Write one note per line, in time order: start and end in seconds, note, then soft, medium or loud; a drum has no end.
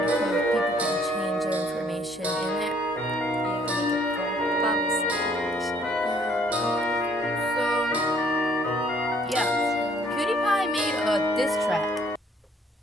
0.00 0.76 A#2 medium
0.00 0.77 A#2 medium
0.05 0.75 A#3 medium
0.05 0.77 D4 medium
0.05 0.46 D4 medium
0.05 0.78 G#4 medium
0.05 0.31 B4 medium
0.05 0.15 B4 loud
0.05 tambourine medium
0.32 0.55 A#4 medium
0.32 0.38 B4 medium
0.37 0.58 A#4 medium
0.45 0.80 F4 medium
0.55 0.66 D5 medium
0.55 0.83 D5 medium
0.77 1.97 D#3 medium
0.77 2.19 A#3 medium
0.77 2.19 D#4 soft
0.77 2.20 F#4 soft
0.77 1.98 F#4 medium
0.77 1.50 D#5 medium
0.77 tambourine medium
0.81 1.98 D#3 medium
0.81 1.53 D#5 medium
1.52 tambourine soft
2.22 2.97 D#3 medium
2.22 2.92 D#3 soft
2.22 2.93 A#3 soft
2.22 3.63 D#4 soft
2.22 2.92 D#4 medium
2.22 3.63 F#4 soft
2.22 2.47 F#4 medium
2.22 2.92 A#5 soft
2.22 tambourine medium
2.48 2.95 G#4 medium
2.96 3.67 B2 medium
2.96 3.63 B2 soft
2.96 3.66 D#4 medium
2.96 3.20 A#4 medium
2.96 3.66 A#5 medium
3.21 3.46 F5 medium
3.45 3.68 D#5 medium
3.64 4.37 A#2 medium
3.64 4.35 A#2 soft
3.64 4.35 A#3 soft
3.64 4.35 D4 soft
3.64 4.36 F4 soft
3.64 tambourine medium
3.68 4.38 D4 medium
3.68 3.79 D5 medium
3.68 4.38 A#5 medium
3.92 4.18 A#4 medium
4.16 4.39 G#4 medium
4.36 5.12 F#2 medium
4.36 5.06 F#2 soft
4.36 5.06 A#3 soft
4.36 5.07 D4 soft
4.36 5.11 D4 medium
4.36 5.08 F4 soft
4.36 5.09 A#4 medium
4.36 5.12 A#5 medium
5.08 5.83 F2 medium
5.08 5.78 F2 soft
5.08 6.47 B3 soft
5.08 6.48 F4 soft
5.08 5.80 F4 medium
5.08 5.34 G#4 medium
5.08 5.81 B5 medium
5.08 tambourine medium
5.35 5.81 A#4 medium
5.81 6.48 G#2 soft
5.81 6.52 G#2 medium
5.81 6.51 F4 medium
5.81 6.05 B4 medium
5.81 6.54 B5 medium
6.05 6.31 F#5 medium
6.29 6.51 F5 medium
6.49 7.22 A#2 medium
6.49 7.20 A#2 soft
6.49 7.19 A#3 soft
6.49 7.20 D#4 soft
6.49 7.24 F4 medium
6.49 7.21 F4 soft
6.49 6.75 D#5 medium
6.49 7.22 A#5 medium
6.49 tambourine medium
6.77 6.99 A#4 medium
7.00 7.22 G#4 medium
7.20 7.93 A#2 medium
7.20 7.90 A#2 medium
7.20 7.89 A#3 soft
7.20 7.91 D4 soft
7.20 7.94 D4 medium
7.20 7.91 F4 soft
7.20 7.94 A#4 medium
7.20 7.93 A#5 medium
7.91 8.67 D#3 medium
7.91 8.61 D#3 medium
7.91 8.61 A#3 soft
7.91 9.31 D#4 soft
7.91 9.31 F#4 soft
7.91 8.61 F#4 medium
7.91 8.17 D#5 medium
7.91 8.00 B5 medium
7.91 tambourine medium
7.99 8.61 A#5 medium
8.17 8.63 D5 medium
8.64 9.32 B2 medium
8.64 9.38 B2 medium
8.64 9.19 F#4 medium
8.64 8.87 D#5 medium
8.64 8.71 B5 medium
8.70 9.05 A#5 medium
8.88 9.11 F5 medium
9.12 9.22 F#5 medium
9.32 10.74 A#2 medium
9.32 10.61 A#2 medium
9.32 10.02 A#3 soft
9.32 10.03 D4 soft
9.32 10.05 D4 medium
9.32 10.04 F4 soft
9.32 9.81 F5 medium
9.32 10.05 A#5 medium
9.32 tambourine medium
10.03 10.74 A#3 soft
10.03 10.74 D4 soft
10.03 10.76 D4 medium
10.03 10.75 F4 soft
10.03 10.73 D5 medium
10.07 10.12 B5 medium
10.11 10.79 A#5 medium
10.74 12.16 G#2 soft
10.74 12.16 B3 soft
10.74 12.16 D#4 soft
10.74 11.00 G#4 medium
10.74 11.49 B5 medium
10.74 tambourine medium
10.78 12.16 G#2 medium
10.78 11.48 D#4 medium
11.01 11.50 A#4 medium
11.48 12.16 D#4 medium
11.48 11.74 B4 medium
11.48 12.16 B5 medium
11.72 11.97 G#4 medium
11.96 12.16 F#4 medium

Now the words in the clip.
because people can change the information in it. yeah, make it fall fallacy information. Yeah. Um. So. Yeah. So PewDiePie made a diss track